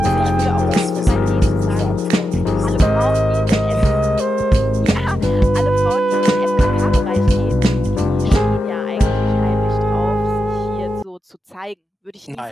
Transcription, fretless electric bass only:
0.05 F1
1.08 G1
2.33 F1
2.46 G1
2.80 G#1
3.83 C2
4.40 muted fretless electric bass stroke
4.52 G#1
4.88 F1
5.23 G1
6.59 G1
7.16 G2
7.28 G1
7.50 B1
7.85 G1
7.98 F1
8.32 G#1
9.01 G#1

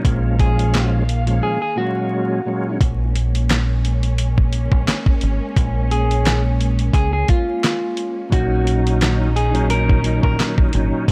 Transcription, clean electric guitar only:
0.40 G#4
1.43 G#4
1.62 G#4
1.78 F#4
5.91 G#4
6.95 G#4
7.13 G#4
7.29 F4
8.33 F#4
9.36 G#4
9.70 A#4
10.24 A#4

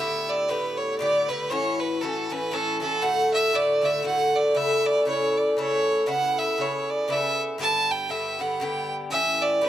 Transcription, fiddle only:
Already playing: E5
0.29 D5
0.49 B4
0.77 C#5
0.98 D5
1.29 B4
1.49 C#5
1.79 B4
2.01 A4
2.31 B4
2.53 A4
2.81 A4
3.02 F#5
3.34 E5
3.55 D5
3.84 E5
4.06 F#5
4.35 D5
4.57 E5
4.86 D5
5.07 C#5
5.37 D5
5.60 C#5
6.09 F#5
6.38 E5
6.61 C#5
6.90 D5
7.12 E5
7.61 A5
7.91 G5
8.11 E5
8.41 F#5
8.63 G5
9.11 E5
9.42 D5
9.65 B4

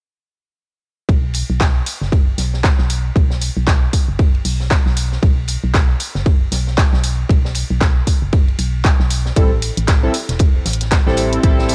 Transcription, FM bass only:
1.09 B1
1.50 B1
2.02 F#1
2.38 B1
2.79 B1
3.16 B1
3.57 B1
4.08 F#1
4.45 B1
4.86 B1
5.23 B1
5.64 B1
6.15 F#1
6.52 B1
6.93 B1
7.29 B1
7.71 B1
8.22 F#1
8.59 B1
9.00 B1
9.36 A1
9.77 A1
10.29 E1
10.66 A1
11.07 A1
11.43 A1

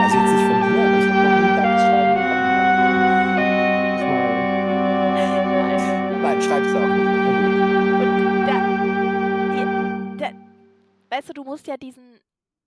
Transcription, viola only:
Already playing: A#3
0.14 A#3
0.64 A#3
1.14 A#3
1.66 A#3
2.21 C4
2.78 C4
3.39 C4
4.02 C4
4.72 C4
5.47 C4
6.20 A#3

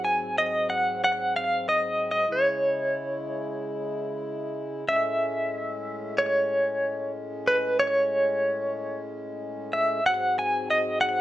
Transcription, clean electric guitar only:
0.05 G#5
0.38 D#5
0.70 F#5
1.04 F#5
1.36 F5
1.69 D#5
2.11 D#5
2.33 C#5
4.89 E5
6.18 C#5
7.47 B4
7.80 C#5
9.73 E5
10.06 F#5
10.39 G#5
10.70 D#5
11.01 F#5

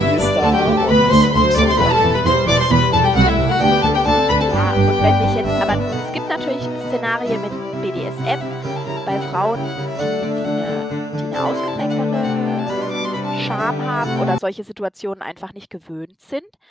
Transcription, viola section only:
0.21 B3
0.43 A3
0.54 F#3
0.66 A3
0.78 F#3
0.90 A3
1.00 F#3
1.11 A3
1.22 F#3
1.34 A3
1.45 F#3
1.56 A3
1.67 F#3
1.78 E3
1.91 G3
2.01 E3
2.13 G3
2.25 E3
2.36 G3
2.47 E3
2.58 G3
2.69 E3
2.80 G3
2.92 E3
3.03 G3
3.16 G3
3.27 A3
3.38 G3
3.49 A3
3.61 D4
3.72 B3
3.83 D4
3.96 B3
4.06 D4
4.18 C4
4.30 D4
4.41 C4
4.54 D4
4.65 B3
4.76 D4
4.88 B3
5.00 D4
5.11 B3
5.23 D4
5.34 B3
5.46 D4
5.58 B3
5.69 D4
5.81 B3
5.93 B3
6.15 B3
6.38 B3
6.61 B3
6.83 B3
7.05 B3
7.27 G3
7.50 G3
7.73 G3
7.96 G3
8.19 G3
8.42 G3
8.64 G3
8.87 G3
9.09 G3
9.32 G3
9.55 G3
9.77 G3
10.00 A3
10.23 A3
10.45 A3
10.67 A3
10.90 A3
11.13 A3
11.35 C4
11.80 A3
12.70 G3
13.60 G3
14.05 A3

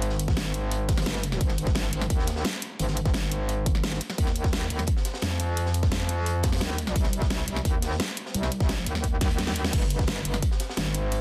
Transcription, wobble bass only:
Already playing: G#1
1.06 G1
1.41 G#1
1.93 G#1
2.10 D#2
2.80 G#1
3.14 G#1
4.18 D#2
4.70 D#2
5.22 F2
6.61 D#2
6.96 C2
7.48 C2
7.65 D#2
8.34 C2
8.86 D#2
9.73 G1
10.25 G1
10.77 G#1

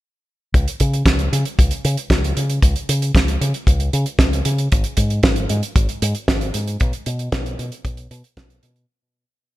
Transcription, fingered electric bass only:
0.54 C#2
0.80 C#3
1.06 C#2
1.32 C#3
1.59 C#2
1.85 C#3
2.10 C#2
2.37 C#3
2.62 C#2
2.89 C#3
3.15 C#2
3.41 C#3
3.67 C#2
3.93 C#3
4.19 C#2
4.45 C#3
4.72 G#1
4.97 G#2
5.24 G#1
5.50 G#2
5.76 G#1
6.02 G#2
6.28 G#1
6.54 G#2
6.81 B1
7.06 B2
7.32 B1
7.59 B2
7.85 B1
8.11 B2
8.37 B1
8.63 B2

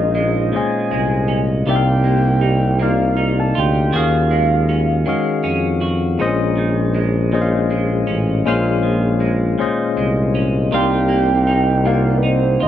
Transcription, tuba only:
Already playing: A#1
0.55 C2
0.92 C2
1.68 C2
3.57 D2
3.94 D#2
5.07 F2
5.45 F2
6.21 A#1
8.09 A1
8.47 A#1
9.60 C2
9.97 C2
10.73 C2
12.62 D2

